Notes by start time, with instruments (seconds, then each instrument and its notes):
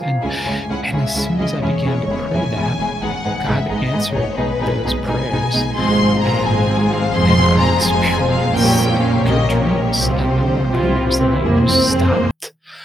0.00 flute F5
0.22 cello section C#2, double bass section C#2, viola section G#3 C#4, violin section E4 G#4 G#5
0.45 cello section C#2, double bass section C#2, viola section G#3 C#4, violin section E4 G#4
0.69 cello section C#2, double bass section C#2, viola section G#3 C#4, violin section E4 G#4 F#5
0.92 cello section C#2, double bass section C#2, viola section G#3 C#4, violin section E4 G#4 E5
1.15 double bass section C#2, cello section C#2, viola section G#3 C#4, violin section E4 G#4
1.38 cello section C#2, double bass section C#2, viola section G#3 C#4, violin section E4 G#4 D#5
1.61 double bass section E1, cello section E2, viola section G#3 C#4, violin section E4 G#4 C#5
1.85 double bass section E1, cello section E2, viola section G#3 C#4, violin section E4 G#4
2.09 double bass section E1, cello section E2, viola section G#3 C#4, violin section E4 G#4
2.33 double bass section E1, cello section E2, viola section G#3 C#4, violin section E4 G#4 G#5
2.56 double bass section E1, cello section E2, viola section G#3 C#4, violin section E4 G#4
2.79 double bass section E1, cello section E2, viola section G#3 C#4, violin section E4 G#4
3.02 double bass section G#1, cello section G#2, viola section G#3 B3, violin section D#4 G#4 F#5
3.25 double bass section G#1, cello section G#2, viola section G#3 B3, violin section D#4 G#4
3.48 double bass section G#1, cello section G#2, viola section G#3 B3, violin section D#4 G#4 E5
3.69 double bass section G#1, cello section G#2, viola section G#3 B3, violin section D#4 G#4 D#5
3.93 double bass section G#1, cello section G#2, viola section G#3 B3, violin section D#4 G#4
4.13 double bass section G#1, cello section G#2, viola section G#3 B3, violin section D#4 G#4 C#5
4.35 double bass section B1, cello section B2, viola section G#3 D#4, violin section D#4 G#4 B4
4.61 double bass section B1, cello section B2, viola section G#3 D#4, violin section D#4 G#4
4.85 double bass section B1, cello section B2, viola section G#3 D#4, violin section D#4 G#4
5.08 double bass section B1, cello section B2, viola section G#3 D#4, violin section D#4 G#4 G#5
5.32 double bass section B1, cello section B2, viola section G#3 D#4, violin section D#4 G#4
5.54 double bass section B1, cello section B2, viola section G#3 D#4, violin section D#4 G#4
5.75 double bass section G#1, cello section G#2, viola section F3 C4, violin section G#4 C6
5.89 viola section G#3, violin section F4 C5
6.00 viola section F3 C4, violin section G#4
6.12 viola section G#3, violin section F4 C5
6.21 viola section F3 C4, violin section G#4 A#5
6.33 viola section G#3, violin section F4 C5
6.44 double bass section G#1, cello section G#2, viola section F3 C4, violin section G#4 G#5
6.55 viola section G#3, violin section F4 C5
6.67 viola section F3 C4, violin section G#4
6.78 viola section G#3, violin section F4 C5
6.91 viola section F3 C4, violin section G#4 F5
7.02 viola section G#3, violin section F4 C5
7.13 double bass section F1, cello section F2, viola section F3 C4, violin section G#4 C6
7.25 viola section G#3, violin section F4 C5
7.35 viola section F3 C4, violin section G#4
7.47 viola section G#3, violin section F4 C5
7.58 viola section F3 C4, violin section G#4 A#5
7.71 viola section G#3, violin section F4 C5
7.82 double bass section F1, cello section F2, viola section F3 C4, violin section G#4 G#5
7.93 viola section G#3, violin section F4 C5
8.04 viola section F3 C4, violin section G#4
8.16 viola section G#3, violin section F4 C5
8.28 viola section F3 C4, violin section G#4 F5
8.40 viola section G#3, violin section F4 C5
8.52 double bass section A#1, cello section A#2, viola section A#3 C#4, violin section A#4 G5
8.64 viola section G3 A#3, violin section G4 C#5
8.77 viola section A#3 C#4, violin section A#4
8.88 viola section G3 A#3, violin section G4 C#5
8.99 viola section A#3 C#4, violin section A#4 F5
9.12 viola section G3 A#3, violin section G4 C#5
9.24 double bass section A#1, cello section A#2, viola section A#3 C#4, violin section A#4 D#5
9.36 viola section G3 A#3, violin section G4 C#5
9.48 viola section A#3 C#4, violin section A#4 C#5
9.61 viola section G3 A#3, violin section G4 C#5
9.72 viola section A#3 C#4, violin section A#4
9.84 viola section G3 A#3, violin section G4 C#5
9.97 double bass section C2, cello section C3, viola section F3 C4, violin section G4 C5
10.09 viola section F3 G3, violin section F4
10.22 viola section F3 C4, violin section G4
10.33 viola section F3 G3, violin section F4
10.46 viola section F3 C4, violin section G4
10.57 viola section F3 G3, violin section F4
10.69 double bass section C2, cello section C3, viola section E3 C4 F4, violin section G4
10.82 viola section G3 E4, violin section E4 C5
10.95 viola section E3 C4, violin section G4
11.07 viola section G3 E4, violin section E4 C5
11.20 viola section E3 C4, violin section G4
11.32 viola section G3 E4, violin section E4 C5
11.42 double bass section F1, cello section F2, timpani F2, viola section A#3, violin section G#4 C5
11.55 cello section F2, violin section G#4
11.65 double bass section F1, cello section F2, viola section C4, violin section G#4
11.89 double bass section F1, cello section F2, violin section G#4
12.00 cello section F2, violin section G#4
12.11 double bass section F1, cello section F2, viola section A#3, violin section G#4
12.23 cello section F2, violin section G#4